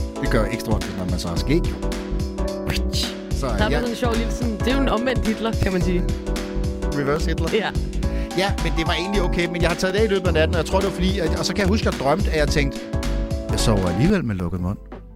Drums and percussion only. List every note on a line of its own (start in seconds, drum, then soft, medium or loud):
0.16 closed hi-hat medium
0.25 closed hi-hat medium
0.25 tambourine medium
0.53 closed hi-hat medium
0.71 kick loud
0.71 closed hi-hat medium
0.81 snare loud
0.81 clap loud
0.81 closed hi-hat medium
0.81 tambourine loud
1.09 kick loud
1.09 open hi-hat medium
1.09 tambourine medium
1.27 closed hi-hat medium
1.36 kick loud
1.36 closed hi-hat medium
1.36 tambourine medium
1.64 kick loud
1.64 snare medium
1.64 closed hi-hat medium
1.64 tambourine medium
1.82 closed hi-hat medium
1.92 snare loud
1.92 clap loud
1.92 closed hi-hat medium
1.92 tambourine loud
2.19 kick medium
2.19 open hi-hat medium
2.19 tambourine medium
2.38 closed hi-hat medium
2.48 closed hi-hat medium
2.48 tambourine medium
2.76 closed hi-hat medium
2.93 kick loud
2.93 closed hi-hat medium
3.03 snare loud
3.03 clap loud
3.03 closed hi-hat medium
3.03 tambourine medium
3.31 kick loud
3.31 open hi-hat medium
3.31 tambourine medium
3.49 closed hi-hat medium
3.58 kick loud
3.58 closed hi-hat medium
3.58 tambourine medium
3.86 snare medium
3.86 closed hi-hat medium
3.86 tambourine medium
4.04 kick loud
4.04 closed hi-hat medium
4.14 snare loud
4.14 clap loud
4.14 closed hi-hat medium
4.14 tambourine loud
4.42 kick loud
4.42 open hi-hat medium
4.42 tambourine medium
4.60 kick loud
4.60 closed hi-hat medium
4.70 closed hi-hat medium
4.70 tambourine medium
4.97 closed hi-hat medium
5.16 kick loud
5.16 closed hi-hat medium
5.25 snare loud
5.25 clap loud
5.25 closed hi-hat medium
5.25 tambourine medium
5.53 kick loud
5.53 open hi-hat medium
5.53 tambourine medium
5.71 closed hi-hat medium
5.81 kick loud
5.81 closed hi-hat medium
5.81 tambourine medium
6.09 kick loud
6.09 snare medium
6.09 closed hi-hat medium
6.09 tambourine medium
6.27 closed hi-hat medium
6.36 snare loud
6.36 clap medium
6.36 clap loud
6.36 closed hi-hat medium
6.36 tambourine loud
6.64 kick medium
6.64 open hi-hat medium
6.64 tambourine medium
6.82 closed hi-hat medium
6.92 closed hi-hat medium
6.92 tambourine medium
7.20 closed hi-hat medium
7.38 kick loud
7.38 closed hi-hat medium
7.47 snare loud
7.47 clap medium
7.47 clap loud
7.47 closed hi-hat medium
7.47 tambourine loud
7.75 kick loud
7.75 open hi-hat medium
7.75 tambourine medium
7.93 closed hi-hat medium
8.03 kick loud
8.03 closed hi-hat medium
8.03 tambourine medium
8.31 snare medium
8.31 closed hi-hat medium
8.31 tambourine medium
8.49 kick loud
8.49 closed hi-hat medium
8.58 snare loud
8.58 clap medium
8.58 clap loud
8.58 closed hi-hat medium
8.58 tambourine loud
8.86 kick medium
8.86 open hi-hat medium
8.86 tambourine medium
9.05 closed hi-hat medium
9.14 closed hi-hat medium
9.14 tambourine medium
9.42 closed hi-hat medium
9.60 kick loud
9.60 closed hi-hat medium
9.69 snare loud
9.69 clap medium
9.69 closed hi-hat medium
9.69 tambourine loud
9.98 kick loud
9.98 open hi-hat medium
9.98 tambourine medium
10.16 closed hi-hat medium
10.25 kick loud
10.25 closed hi-hat medium
10.25 tambourine medium
10.53 kick loud
10.53 snare medium
10.53 closed hi-hat medium
10.53 tambourine medium
10.71 closed hi-hat medium
10.81 snare loud
10.81 clap medium
10.81 clap loud
10.81 closed hi-hat medium
10.81 tambourine loud
11.09 kick medium
11.09 open hi-hat medium
11.09 tambourine medium
11.27 closed hi-hat medium
11.36 closed hi-hat medium
11.36 tambourine medium
11.64 closed hi-hat medium
11.82 kick loud
11.82 closed hi-hat medium
11.92 snare loud
11.92 clap medium
11.92 closed hi-hat medium
11.92 tambourine loud
12.20 kick loud
12.20 open hi-hat medium
12.20 tambourine medium
12.38 closed hi-hat medium
12.47 kick loud
12.47 closed hi-hat medium
12.47 tambourine medium
12.76 snare medium
12.76 closed hi-hat medium
12.76 tambourine medium
12.93 kick loud
12.93 closed hi-hat medium
13.03 snare loud
13.03 clap medium
13.03 clap loud
13.03 closed hi-hat medium
13.03 tambourine loud
13.31 kick medium
13.31 open hi-hat medium
13.31 tambourine medium
13.49 kick medium
13.49 closed hi-hat medium
13.59 snare medium
13.59 closed hi-hat medium
13.77 snare medium
13.87 snare medium
13.87 closed hi-hat medium
14.05 snare medium
14.05 closed hi-hat medium